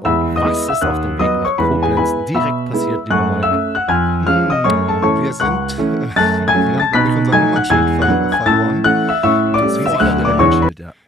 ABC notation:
X:1
M:4/4
L:1/16
Q:"Swing" 1/4=157
K:E
V:1 name="Grand piano"
[ebe']3 [dd']3 [ee']2 [fd'f']4 [dd']2 [cc']2 | [Bb]2 [Gg]2 [Bgb]4 [ebe']8 | [fc'f']3 [ee']3 [ff']2 [g^e'g']4 [^ee']2 [dd']2 | [cc']2 [Aa]2 [cac']4 [fc'f']8 |
[K:A] [af'a']3 [gg']3 [aa']2 [bf'b']4 [gg']2 [ff']2 | [ge'g']3 [ff']3 [gg']2 [ae'a']4 [ff']2 [ee']2 | [ec'e']3 [dd']3 [ee']2 [ff']2 [dd']2 [cc']2 [Bb]2 |]
V:2 name="Grand piano" clef=bass
[E,,G,]4 [G,B,E]4 D,,4 [F,B,]4 | [E,,G,]4 [G,B,E]4 B,,4 [G,B,E]4 | [F,,A,]4 [A,C]4 ^E,,4 [^E,G,C]4 | [F,,A,]4 [E,A,C]4 C,,4 [E,A,C]4 |
[K:A] [F,,A,]4 [F,A,C]4 [B,,^D]4 [F,A,D]4 | [E,,G,]4 [F,B,D]4 [A,,C]4 [E,A,C]4 | [A,,C]4 [=G,A,C]4 [D,,F,A,D]4 [E,,E,^G,D]4 |]